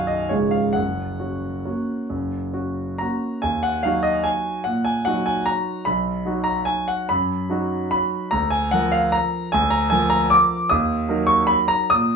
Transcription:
grand piano
Already playing: B0 B1 D#4 F#4 F5 F#5 G#5
0.07 D#5
0.29 C#1 C#2 G#3 C#4 F4 C#5
0.51 F5
0.73 F#1 F#2 F#5
1.20 C#4 F#4
1.65 A#3 C#4 F#4
2.10 F#1 F#2
2.53 C#4 F#4
2.98 A#3 C#4 F#4 A#5
3.42 D#2 G#5
3.63 F#5
3.83 F#3 D#4 F#4 F5
4.03 D#5
4.24 G#5
4.64 A#2 F#5
4.85 G#5
5.05 F#3 D#4 F#4 F#5
5.26 G#5
5.46 A#5
5.85 B1 B5
6.25 F#3 D#4 F#4
6.44 A#5
6.65 G#5
6.88 F#5
7.09 F#2 B5
7.50 F#3 D#4 F#4
7.91 B5
8.31 D2 A#5
8.50 G#5
8.71 F3 F4 A#4 F#5
8.92 F5
9.12 A#5
9.52 D2 G#5
9.70 A#5
9.90 F3 F4 A#4 G#5
10.10 A#5
10.30 D6
10.69 D#2 D#6
11.09 F#3 D#4 A#4
11.27 C#6
11.47 B5
11.68 A#5
11.90 A#2 D#6

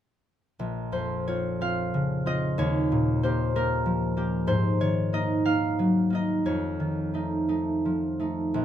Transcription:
harp
0.59 A#1
0.92 F2 C5
1.28 C4 F4 C#5
1.61 C4 F4 F5
1.94 C#3
2.26 C4 F4 D#5
2.58 D#2 C#5
2.92 A#2
3.23 A#3 G4 C5
3.55 A#3 G4 A#4
3.86 F3
4.17 A#3 G4
4.47 G#2 C5
4.80 D#3 C#5
5.13 A#3 D#4 D#5
5.45 A#3 D#4 F5
5.79 F#3
6.10 A#3 D#4
6.15 D#5
6.46 F2 C#5
6.80 D#3
7.14 A3 D#4
7.48 A3 D#4
7.85 F3
8.19 A3 D#4
8.54 A#1

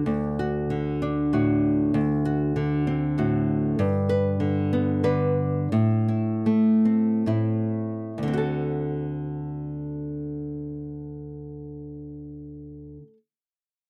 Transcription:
nylon-string guitar
Already playing: D3
0.06 D2
0.39 F#4
0.70 D3
1.02 D4
1.33 A2 F#4
1.94 D2
2.25 F#4
2.56 D3
2.87 C4
3.18 A2 F#4
3.79 G2
4.09 B4
4.40 D3
4.73 B3
5.04 D3 B4
5.72 A2
6.08 E4
6.46 A3
6.85 C4
7.26 A2 E4
8.18 D2
8.23 D3
8.28 C4
8.33 F#4
8.38 A4

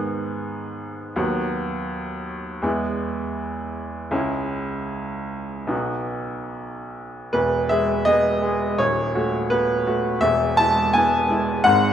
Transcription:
upright piano
Already playing: G#2 D#3 B3 G#4
1.16 D#2 F#3 B3 F#4
2.62 E2 G#3 B3 E4
4.11 C#2 G#3 C#4 E4
5.67 B1 B3 D#4 F#4
7.33 E1 E2 B4
7.69 G#3 G#4 E5
8.05 B3 G#4 D#5
8.42 G#3 G#4
8.78 D#1 D#2 C#5
9.15 A3 F#4
9.50 B3 F#4 B4
9.87 A3 F#4
10.21 E1 E2 E5
10.57 G#3 E4 A5
10.93 B3 E4 G#5
11.30 G#3 E4
11.64 G#1 G#2 F#5

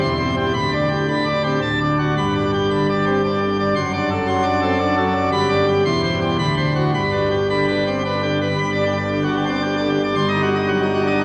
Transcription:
pipe organ
0.01 E1 E2 C6
0.19 C4 C5
0.37 G4
0.54 D1 D2 B5
0.72 D4 D5
0.90 G4
1.08 D3 B5
1.25 D4 D5
1.43 C4 G4
1.61 D1 D2 A5
1.81 D4 D5
1.98 F#4
2.17 G1 G2 B5
2.35 D4 D5
2.53 G4
2.71 D3 B5
2.89 D4 D5
3.06 C4 G4
3.24 D4 D5
3.41 D3 G4
3.60 D5
3.76 F#1 F#2 C6
3.93 D4 D5
4.11 A4
4.27 F#3 C6
4.43 D4 D5
4.62 C4 A4
4.79 D4 D5
4.97 F#3 A4
5.14 D5
5.32 G1 G2 B5
5.49 D4 D5
5.68 G4
5.86 E1 E2 C6
6.03 C5
6.21 G4
6.38 D1 D2 B5
6.57 C5
6.76 F#4
6.94 G1 G2 B5
7.11 D4 B4
7.31 G4
7.50 D3 B5
7.67 D4 B4
7.87 C4 G4
8.05 D4 B4
8.23 D3 G4
8.41 B4
8.58 G1 G2 B5
8.73 D5
8.77 D4
8.86 G4
8.98 D5
9.11 D3 G4
9.24 F#4
9.28 D4
9.37 G4
9.46 C4 D5
9.62 D4 G4
9.77 D5
9.82 D3
9.90 G4
10.04 D5
10.16 G1 G2 C6
10.29 D#4 D#5
10.43 F#4
10.56 D#5
10.68 F#3 F#4
10.82 D#4
10.94 F#4
11.02 D4
11.07 D#5
11.21 D#4 F#4

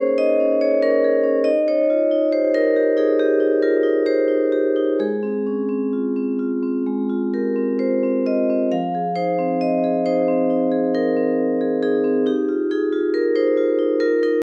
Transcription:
vibraphone
Already playing: A#3 C#4 D#4 G#4 A#4 C5 C#5
0.18 D#4 D#5
0.40 C#4
0.61 G#4 C#5
0.83 C#4 A#4
1.05 G#4
1.24 C#4
1.45 D#4 D#5
1.68 D#4 C#5
1.90 F4
2.11 D#4
2.32 G4 C5
2.54 D#4 A#4
2.76 G4
2.97 D#4 G#4
3.19 G4
3.40 D#4
3.62 F4 A#4
3.83 D#4
4.06 G4 C5
4.28 D#4
4.53 G4
4.76 D#4
4.99 G#3 G#4
5.23 C4
5.47 C#4
5.69 C4
5.93 F4
6.16 C4
6.39 F4
6.63 C4
6.86 G#3
7.09 F4
7.34 G4 A#4
7.56 C4
7.79 F4 C5
8.03 C4
8.26 F4 D#5
8.49 C4
8.71 F3 F5
8.95 G#4
9.16 D#4 C5
9.39 C4
9.61 D#5
9.84 G#4
10.06 D#4 C5
10.28 C4
10.50 D#4
10.72 G#4
10.95 D#4 A#4
11.17 C4
11.61 G#4
11.83 D#4 G#4
12.04 C4
12.26 D#4 G4
12.48 F4
12.71 D#4 G#4
12.92 F4
13.14 A#4
13.36 D#4 C5
13.58 F4
13.79 D#4
14.00 F4 A#4
14.23 D#4 A#4

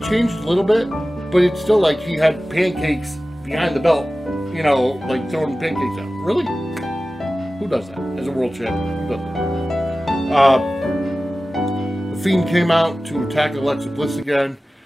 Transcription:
grand piano
0.02 A1 E5 C#6 E6
0.26 A3
0.48 G3
0.71 C#4
0.91 D2 D5 A5 D6
1.16 A3
1.40 F#3 C#5
1.64 D4
1.86 D5
2.11 A3
2.36 F#3
2.57 D4
2.75 D2 F#5
3.51 A3 C4 D4 E5
3.89 D5
4.26 G2 B4
4.63 F#5
5.01 F#3 B3 D4 G5
5.71 G2
5.75 B5
6.46 E3 B3 G4 A5
6.83 G5
7.20 F#2 E5
7.96 F#3 D4 A4
8.66 E2 G3 D4 G4 G5
9.35 E2 G3 C#4 G4 F#5
9.70 E5
10.06 F#2 A3 A5
10.10 C#4 F#4
10.45 C#5
10.82 F#2 A3 D4 F#4 D5
11.54 G2 B3 D4 E4 F#5
12.30 G#2 B3 D4 E4 E5
13.15 A2 A3 D4 F#4 A4
13.58 C#4
14.00 A2 A3 C#4 D4 E4

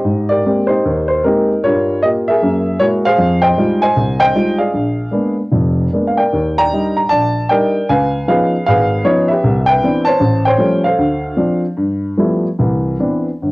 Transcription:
grand piano
Already playing: G4 C5 D#5
0.04 G#2
0.29 G4 A#4 D5
0.46 G#3 A#3 C4 G4
0.67 D#4 G4 C5
0.85 D#2
1.08 C5
1.24 G#3 A#3 C4 D#4 G4 A#4
1.64 G2 G3 F4 A#4 C#5
2.02 A#3 F4 G4 D#5
2.28 G#4 A#4 E5
2.42 F#2 A#3
2.79 G#3 A#3 E4 F#4 C#5
3.05 G#4 C5 F5
3.18 F2
3.42 C5 D#5 G5
3.57 G3 G#3 D#4 F4
3.82 C5 D#5 G#5
3.96 C2
4.20 C5 D#5 G5
4.35 G3 G#3 D#4 F4
4.58 G#4 D5 F5
4.74 A#1
5.11 G#3 A#3 B3 D4
5.51 F1 F2
5.93 G#3 A#3 B3 D4
6.07 F5
6.17 A#4 D5 G5
6.33 D#2
6.58 D5 G5 A#5
6.73 G3 D4 D#4
6.97 A#5
7.09 A#1 D5 A5
7.49 G3 D4 D#4 A#4 D5 G5
7.89 C#2 B4 F5 G#5
8.28 F3 B3 C#4 D#4 G#4 B4 F5
8.66 G#1 G#4 B4 F5
9.05 F3 B3 C#4 D#4 C#5
9.28 G4 B4 E5
9.44 C2
9.66 B4 E5 G5
9.83 E3 B3 C4 D4
10.05 C5 C#5 A5
10.20 A1
10.45 C5 C#5 G5
10.58 F3 G3 A3 C#4
10.84 A4 C5 F5
10.98 D2
11.37 F3 C4 D4
11.77 G2
12.18 F3 G3 A3 B3 E4
12.59 C2 E3
12.99 E3 B3 C4 D4
13.42 G1

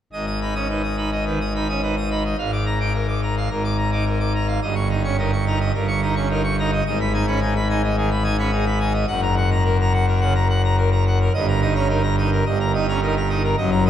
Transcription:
pipe organ
0.13 G#1 G#2 D#5
0.27 D#6
0.42 D#4 B5
0.55 C#4 D#6
0.69 D#4 B4
0.83 D#6
0.97 D#4 B5
1.12 D#5
1.26 D#3 B4
1.41 D#6
1.55 D#4 B5
1.69 C#4 D#6
1.83 D#4 B4
1.97 D#6
2.11 D#4 B5
2.25 D#5
2.38 G#1 G#2 F5
2.52 D6
2.66 A#5
2.80 D#4 D6
2.94 A#4
3.08 D6
3.23 A#5
3.37 F5
3.50 G#1 G#2 A#4
3.64 D6
3.77 A#5
3.92 D#4 D6
4.06 A#4
4.20 D6
4.35 A#5
4.48 F5
4.62 G1 G2 D#5
4.75 C#6
4.90 D#4 A#5
5.04 C#4 C#6
5.18 D#4 A#4
5.33 C#6
5.47 D#4 A#5
5.60 D#5
5.74 G1 G2 A#4
5.88 C#6
6.02 D#4 A#5
6.16 C#4 C#6
6.30 D#4 A#4
6.44 C#6
6.59 D#4 A#5
6.72 D#5
6.86 G#1 G#2 D#5
7.01 B5
7.14 D#4 G#5
7.27 C#4 B5
7.42 D#4 G#4
7.56 B5
7.70 D#4 G#5
7.84 D#5
7.97 D#3 G#4
8.11 B5
8.24 D#4 G#5
8.38 C#4 B5
8.52 D#4 G#4
8.66 B5
8.80 D#4 G#5
8.93 D#5
9.08 F#1 F#2 F#5
9.22 A#5
9.38 F#5
9.51 A#5
9.65 A#4
9.81 A#5
9.93 F#5
10.08 A#4
10.21 C#3 F#5
10.35 A#5
10.50 F#5
10.64 A#5
10.77 A#4
10.92 A#5
11.07 F#5
11.22 A#4
11.34 G1 G2 D#5
11.48 A#5
11.61 D#4 D#5
11.75 C#4 A#5
11.89 D#4 A#4
12.03 A#5
12.18 D#4 D#5
12.33 A#4
12.46 G1 G2 D#5
12.60 A#5
12.74 D#4 D#5
12.88 C#4 A#5
13.03 D#4 A#4
13.17 A#5
13.30 D#4 D#5
13.44 A#4
13.57 F#1 F#2 D#5
13.71 A#5
13.85 D#4 D#5

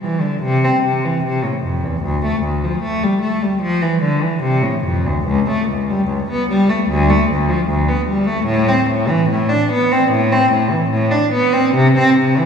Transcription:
cello
0.03 E3
0.21 D3
0.43 C3
0.64 C4
0.83 C3
1.05 E3
1.24 C3
1.44 A2
1.64 F2
1.84 E2
2.03 D2
2.26 A3
2.43 D2
2.64 F3
2.82 A3
3.03 G3
3.22 A3
3.42 G3
3.62 F3
3.82 E3
4.02 D3
4.22 E3
4.43 C3
4.62 A2
4.85 F2
5.05 D2
5.26 C#2
5.50 A3
5.69 C#2
5.90 G3
6.08 C#2
6.30 B3
6.50 G3
6.69 A3
6.89 D2
7.10 A3
7.32 D2
7.49 F3
7.69 D2
7.89 B3
8.07 G3
8.26 A3
8.46 A2
8.68 C4
8.90 A2
9.09 E3
9.30 A2
9.49 D4
9.72 B3
9.92 C4
10.11 A2
10.32 C4
10.52 A2
10.71 E3
10.90 A2
11.12 D4
11.32 B3
11.53 C4
11.74 C3
11.98 C4
12.19 C3
12.38 E3

